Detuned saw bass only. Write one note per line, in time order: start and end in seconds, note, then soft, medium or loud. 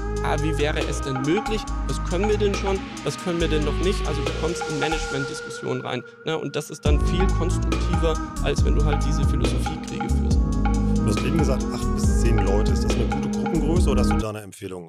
0.00 0.61 G#1 medium
0.59 1.02 A#1 medium
1.46 1.58 D#1 medium
1.67 2.34 G#1 loud
2.32 2.74 A#1 medium
3.40 4.06 G#1 loud
4.05 4.47 A#1 medium
4.91 5.03 D#1 medium
6.85 7.52 G#1 loud
7.50 7.92 A#1 medium
8.37 8.48 D#1 medium
8.58 9.24 G#1 loud
9.23 9.65 A#1 medium
10.09 10.29 C#2 medium
10.31 10.97 G#1 loud
10.96 11.38 A#1 medium
11.82 11.94 D#1 medium
12.03 12.70 G#1 loud
12.68 13.10 A#1 loud
13.55 13.75 F#1 medium
13.76 14.23 D#1 loud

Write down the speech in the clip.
ah, wie wäre es denn möglich? Was können wir denn schon? Was können wir denn noch nicht? Also du kommst in Management-Diskussionen rein. Ne? Und das ist dann viel konstruktiver, als wenn du halt diese Philosophiekriege führst. Du hast eben gesagt, acht bis zehn Leute. Ist das eine gute Gruppengröße oder hast du da eine Empfehlung?